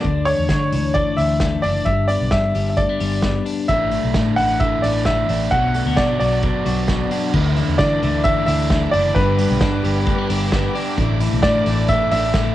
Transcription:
Already playing: D4 D5
0.04 D2 D3, kick, closed hi-hat
0.25 A3 C#5, open hi-hat
0.39 E2
0.49 D3 D4, kick, snare, closed hi-hat
0.72 D2 E3, open hi-hat
0.94 A3 D5, kick, closed hi-hat
1.17 D2 E3 E5, open hi-hat
1.40 A3, kick, snare, closed hi-hat
1.62 F#1 D4 D5, open hi-hat
1.85 G1 G2 E5, kick, closed hi-hat
2.08 B3 D5, open hi-hat
2.21 B1
2.31 G2 D4 E5, kick, snare, closed hi-hat
2.55 G1 G3, open hi-hat
2.70 E5
2.77 A3 D5, kick, closed hi-hat
2.89 B3
3.00 G1 G3, open hi-hat
3.22 B3, kick, snare, closed hi-hat
3.46 D4, open hi-hat
3.68 A1 A2 D3 A3 D4 E4 E5, kick, closed hi-hat
3.91 A3 D4 E4, open hi-hat
4.03 B1
4.14 A2 D3 A3 D4 E4, kick, snare, closed hi-hat
4.36 A1 E3 A3 D4 E4 F#5, open hi-hat
4.60 A2 D3 A3 D4 E4 E5, kick, closed hi-hat
4.82 A1 E3 A3 D4 E4 D5, open hi-hat
5.05 D3 A3 D4 E4 E5, kick, snare, closed hi-hat
5.29 A1 A3 D4 E4, open hi-hat
5.51 B1 B2 F#3 B3 D4 F#4 F#5, kick, closed hi-hat
5.74 A3 B3 D4 F#4, open hi-hat
5.86 D2 B3
5.96 B2 F#3 B3 D4 F#4 D5, kick, snare, closed hi-hat
6.19 B1 F#3 B3 D4 F#4 D5, open hi-hat
6.42 B2 F#3 B3 D4 F#4, kick, closed hi-hat
6.65 B1 F#3 B3 D4 F#4, open hi-hat
6.88 F#3 B3 D4 F#4, kick, snare, closed hi-hat
7.11 B3 D4 F#4, open hi-hat
7.34 D2 D3 E3 A3 D4 E4 A4 E5 D6, kick, crash
7.56 E3 A3 D4 E4, open hi-hat
7.68 E2
7.78 D3 E3 A3 D4 E4 D5, kick, snare, closed hi-hat
8.02 D2 E3 A3 D4 E4, open hi-hat
8.24 E3 A3 D4 E4 E5, kick, closed hi-hat
8.46 D2 A3 D4 E4 E5, open hi-hat
8.70 D3 E3 A3 D4 E4, kick, snare, closed hi-hat
8.91 F#1 D4 E4 D5, open hi-hat
8.96 A3
9.15 G1 G2 D3 G3 B3 D4 G4 B4 G5, kick, closed hi-hat
9.39 G3 B3 D4 G4, open hi-hat
9.50 B1
9.61 G2 D3 G3 B3 D4 G4, kick, snare, closed hi-hat
9.84 G1 G3 B3 D4 G4, open hi-hat
10.06 G3 A3 B3 D4 G4, kick, closed hi-hat
10.18 B3
10.29 G1 G3 B3 D4 G4, open hi-hat
10.52 G2 D3 G3 B3 D4 G4, kick, snare, closed hi-hat
10.75 G3 B3 D4 G4, open hi-hat
10.97 A1 A2 D3 A3 D4 E4 A4 E5, kick, closed hi-hat
11.20 E3 A3 D4 E4, open hi-hat
11.32 B1
11.43 A2 D3 A3 D4 E4 D5, kick, snare, closed hi-hat
11.65 A1 E3 A3 D4 E4, open hi-hat
11.88 D3 A3 D4 E4 E5, kick, closed hi-hat
12.11 A1 A3 D4 E4 E5, open hi-hat
12.34 A2 D3 A3 D4 E4, kick, snare, closed hi-hat

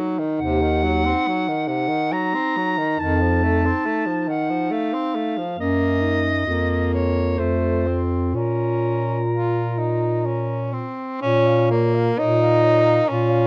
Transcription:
Already playing: F#3 D#4
0.19 D#3
0.39 D#2 C3 F#5
0.62 D#3
0.83 F#3
1.05 C4
1.28 F#3
1.49 D#3
1.68 C3 F#5
1.89 D#3
2.12 F#3 A#5
2.35 C4
2.57 F#3
2.78 D#3
2.98 F2 D#3 D#4 A5
3.21 F3
3.43 A3
3.66 C4
3.86 A3
4.06 F3
4.28 D#3 F#5
4.50 F3
4.71 A3 F5
4.94 C4
5.15 A3
5.38 F3
5.58 F#2 A#3 C#4 D#5
6.01 D#4
6.46 F2 A#3 F4
6.94 C#5
7.38 F2 A3 F4 C5
7.87 C4
8.33 A#2 C#4 F4 A#4
9.30 F4
9.78 D#4
10.26 C#4
10.73 C4
11.22 A#2 C#4 C#5
11.47 F5
11.71 A#3 C#5
11.95 F5
12.18 A#2 D#4 A#4 C#5
12.41 F5
12.63 C#5
12.84 F5
13.07 A#2 C#4 C#5
13.12 F4
13.29 F5

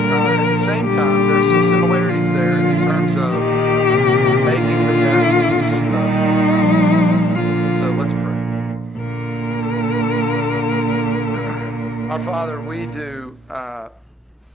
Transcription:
Already playing: A#2 D3 G3 A#4
0.25 F3
0.85 D3 G3 G4
1.47 F3
2.07 D3 F3 F4
3.29 A#2 D#3 G4
3.93 C3
4.56 D3 F4
5.89 D#3 G3 D#4
6.61 F3
7.36 D3 F3 F4
8.97 A#2 D3 A#3 A#4

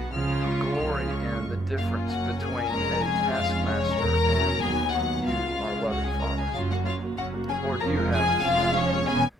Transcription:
Already playing: B3 F#4 F#5
0.13 C#2 C#3 F3 F4 G#4 F6
0.46 G#3 F4 C#6
0.79 C#2 C#3 F3 G#4 F6
1.12 G#3 F4 C#6
1.45 F#1 F#2
1.77 A#3 C#4 F4 F5
2.09 F#1 F#2 F#4 F#5
2.40 A#3 C#4 G#4 G#5
2.71 F1 F2 G#3 C#4 A#4 A#5
3.02 G#3 C#4 G#4 G#5
3.33 F1 F2 F4 F5
3.66 G#3 C#4 C#5
3.98 E1 E2 A#4 A#5
4.29 F#3 C#4
4.60 D#2 F#3 B3 G#4 G#5
4.92 F#3 B3 F#4 F#5
5.25 C#2 F4 F5
5.58 G#3 C#4
5.89 C#2 F#4 F#5
6.06 G#4 G#5
6.22 G#3 C#4 A#4 A#5
6.39 G#4 G#5
6.54 F#1 F#2 F#3 C#4 F4 F5
6.70 A#3 F#4 F#5
6.85 F#3 C#4 F4 F5
7.01 A#3 F#4
7.17 F#1 F#2 F#3 C#4 F#4 F#5
7.34 A#3 F#4
7.49 F#3 C#4 G#4 G#5
7.65 A#3 F#4
7.81 F1 F2 F3 C#4 A#4 A#5
7.97 G#3 F4
8.12 F3 C#4 G#4 G#5
8.28 G#3 F4
8.43 F1 F2 F3 C#4 F4 F5
8.60 G#3 F4
8.75 F3 C#4 C#5
8.90 G#3 F4
9.06 E1 E2 B3 C#4 G#4 G#5

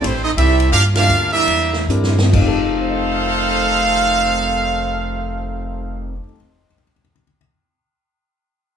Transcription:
0.03 A1 E3 G3 A3 C4 E4 G4 C5, ride
0.24 C4 D#4 E4 A4 D#5
0.36 C2 G3 C4 E4 G4 A4 E5, hi-hat pedal, ride
0.60 ride
0.71 G2 A#3 D4 F4 G4 A#4 F5, ride
0.92 A#3 D4 F4 G4 A#4 F5, snare, ride
1.09 D2, hi-hat pedal
1.32 G3 A#3 D4 E4 G4 A#4 E5
1.47 E2, ride
1.73 snare
1.88 G2 C4 D4 E4 G4 A#4, hi-hat pedal
2.04 snare
2.18 snare
2.23 F2
2.29 F1 F3
2.33 F2 C3 D#3 A3 D#4 A4 C5 F5, kick, crash
2.41 G4
2.48 A4
2.81 C5
2.89 D#5
2.97 G5
3.06 C6
3.16 D#6
3.27 G6
3.38 C7
3.51 D#7

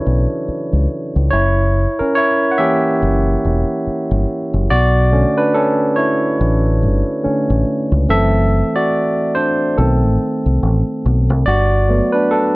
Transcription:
Already playing: C#4 D4 E4 A4 B4 C#5
0.06 B1
0.48 muted fingered electric bass stroke
0.73 C#2
1.16 C#2
1.30 F#1 E4 C#5
1.99 C#4 A#4, muted fingered electric bass stroke
2.15 E4 C#5
2.51 F#5
2.58 E3 A#3 C#4 G4 E5
3.02 F#1
3.45 E1
3.87 muted fingered electric bass stroke
4.11 G1
4.54 F#1
4.70 B1 F#4 D5
5.12 D3 A3 C#4
5.38 D4 B4
5.54 C#4 A4
5.96 E4 C#5
6.41 A1
6.83 G1
7.24 D3 A3 C#4, muted fingered electric bass stroke
7.50 A1
7.92 C#2
8.09 F#1 E3 A3 C4 A4 E5
8.76 F#4 D5
9.35 D4 C5
9.78 B1 D#3 A3 C4 A4
10.04 A1
10.46 C2
10.63 A1
11.06 B1
11.30 C2
11.46 G1 F#4 D5
11.89 F#3 A3 B3
12.12 D4 B4
12.31 D4 A4

